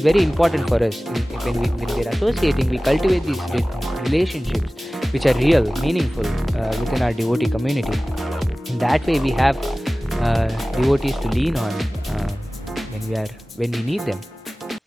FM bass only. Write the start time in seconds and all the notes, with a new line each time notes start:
0.68 F1
2.27 F1
2.61 F1
4.45 D#1
4.55 D#1
6.14 D#1
6.48 D#1
8.42 D#1
10.01 D#1
10.35 D#1
11.32 D#1
12.05 D#1